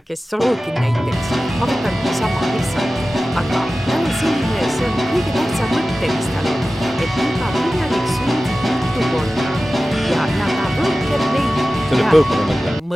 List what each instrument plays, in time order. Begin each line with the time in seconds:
0.39 snare
0.58 lead electric guitar D4 D5
0.76 lead electric guitar E4 E5, mid tom
0.94 floor tom
1.11 picked electric bass E1, overdriven electric guitar E2 B2 E3, lead electric guitar E4 E5, kick, open hi-hat
1.30 picked electric bass E1, overdriven electric guitar E2 B2 E3, snare
1.48 picked electric bass E1, overdriven electric guitar E2 B2 E3, lead electric guitar G#4 G#5, kick, open hi-hat
1.66 picked electric bass A1, overdriven electric guitar E2 B2 E3, snare
1.85 picked electric bass E1, overdriven electric guitar E2 B2 E3, lead electric guitar E4 E5, kick, open hi-hat
2.03 picked electric bass E1, overdriven electric guitar E2 B2 E3, snare
2.22 picked electric bass E1, overdriven electric guitar E2 B2 E3, lead electric guitar F#4 F#5, kick, open hi-hat
2.40 picked electric bass E1, overdriven electric guitar E2 B2 E3, snare
2.58 picked electric bass E1, overdriven electric guitar E2 B2 E3, lead electric guitar E4 E5, kick, open hi-hat
2.76 picked electric bass E1, overdriven electric guitar E2 B2 E3, lead electric guitar D4 D5, snare
2.94 picked electric bass E1, overdriven electric guitar E2 B2 E3, kick, open hi-hat
3.14 picked electric bass E1, overdriven electric guitar E2 B2 E3, snare
3.32 picked electric bass D2, overdriven electric guitar E2 B2 E3, kick, open hi-hat
3.50 picked electric bass B1, overdriven electric guitar E2 B2 E3, lead electric guitar F#4 F#5, snare
3.67 picked electric bass E1, overdriven electric guitar E2 B2 E3, lead electric guitar G#4 G#5, kick, open hi-hat
3.86 picked electric bass E1, overdriven electric guitar E2 B2 E3, snare
4.05 picked electric bass A1, overdriven electric guitar A2 E3 A3, lead electric guitar G#4 G#5, kick, crash
4.23 picked electric bass A1, overdriven electric guitar A2 E3 A3, snare
4.42 picked electric bass A1, overdriven electric guitar A2 E3 A3, lead electric guitar A4 A5, kick, open hi-hat
4.60 picked electric bass D2, overdriven electric guitar A2 E3 A3, snare
4.79 picked electric bass A1, overdriven electric guitar A2 E3 A3, lead electric guitar F#4 F#5, kick, open hi-hat
4.97 picked electric bass A1, overdriven electric guitar A2 E3 A3, snare
5.15 picked electric bass A1, overdriven electric guitar A2 E3 A3, lead electric guitar G#4 G#5, kick, open hi-hat
5.33 picked electric bass A1, overdriven electric guitar A2 E3 A3, snare
5.51 picked electric bass A1, overdriven electric guitar A2 E3 A3, lead electric guitar F#4 F#5, kick, open hi-hat
5.70 picked electric bass A1, overdriven electric guitar A2 E3 A3, lead electric guitar E4 E5, snare
5.88 picked electric bass A1, overdriven electric guitar A2 E3 A3, kick, open hi-hat
6.06 picked electric bass A1, overdriven electric guitar A2 E3 A3, snare
6.25 picked electric bass F#2, overdriven electric guitar A2 E3 A3, kick, open hi-hat
6.43 picked electric bass E1, overdriven electric guitar A2 E3 A3, snare
6.62 picked electric bass A1, overdriven electric guitar A2 E3 A3, kick, open hi-hat
6.80 picked electric bass A1, overdriven electric guitar A2 E3 A3, snare
6.98 picked electric bass B1, overdriven electric guitar B2 F#3 B3, lead electric guitar F#4 F#5, kick, crash
7.16 picked electric bass B1, overdriven electric guitar B2 F#3 B3, lead electric guitar F#4 F#5, snare
7.34 picked electric bass B1, overdriven electric guitar B2 F#3 B3, kick, open hi-hat
7.53 picked electric bass E2, overdriven electric guitar B2 F#3 B3, lead electric guitar B4 B5, snare
7.72 picked electric bass B1, overdriven electric guitar B2 F#3 B3, lead electric guitar A4 A5, kick, open hi-hat
7.90 picked electric bass B1, overdriven electric guitar B2 F#3 B3, lead electric guitar B4 B5, snare
8.08 picked electric bass B1, overdriven electric guitar B2 F#3 B3, kick, open hi-hat
8.26 picked electric bass B1, overdriven electric guitar B2 F#3 B3, lead electric guitar A4 A5, snare
8.45 picked electric bass B1, overdriven electric guitar B2 F#3 B3, lead electric guitar F#4 F#5, kick, open hi-hat
8.63 picked electric bass B1, overdriven electric guitar B2 F#3 B3, snare
8.81 picked electric bass B1, overdriven electric guitar B2 F#3 B3, kick, open hi-hat
9.00 picked electric bass B1, overdriven electric guitar B2 F#3 B3, snare
9.18 picked electric bass A2, overdriven electric guitar B2 F#3 B3, kick, open hi-hat
9.36 picked electric bass F#1, overdriven electric guitar B2 F#3 B3, lead electric guitar C#4 C#5, snare
9.54 picked electric bass D#2, overdriven electric guitar B2 F#3 B3, lead electric guitar D4 D5, kick, open hi-hat
9.73 picked electric bass D2, overdriven electric guitar D3 A3 D4, snare
9.91 picked electric bass D2, overdriven electric guitar D3 A3 D4, lead electric guitar D4 D5, kick, crash
10.09 picked electric bass D2, overdriven electric guitar D3 A3 D4, snare
10.27 picked electric bass D2, overdriven electric guitar D3 A3 D4, lead electric guitar E4 E5, kick, open hi-hat
10.45 picked electric bass F#2, overdriven electric guitar D3 A3 D4, lead electric guitar F#4 F#5, snare
10.64 picked electric bass D2, overdriven electric guitar D3 A3 D4, kick, open hi-hat
10.81 picked electric bass D2, overdriven electric guitar D3 A3 D4, snare
11.01 picked electric bass D2, overdriven electric guitar D3 A3 D4, kick, open hi-hat
11.19 picked electric bass D2, overdriven electric guitar D3 A3 D4, snare
11.37 picked electric bass D2, overdriven electric guitar D3 A3 D4, kick, open hi-hat
11.55 picked electric bass D2, overdriven electric guitar D3 A3 D4, snare
11.74 picked electric bass D2, overdriven electric guitar D3 A3 D4, kick, open hi-hat
11.91 picked electric bass D2, overdriven electric guitar D3 A3 D4, snare
12.11 picked electric bass B2, overdriven electric guitar D3 A3 D4, kick, open hi-hat
12.29 picked electric bass A1, overdriven electric guitar D3 A3 D4, snare
12.48 picked electric bass D2, overdriven electric guitar D3 A3 D4, kick, snare
12.65 picked electric bass D2, overdriven electric guitar D3 A3 D4, floor tom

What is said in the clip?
kes Sorokin näiteks, ma võtan niisama lihtsalt, aga tal on selline, see on kõige tähtsam mõte, mis tal on, et iga kirjanik sündib mitu korda ja, ja ta võrdleb neid. see on nüüd Põõkovi mõte?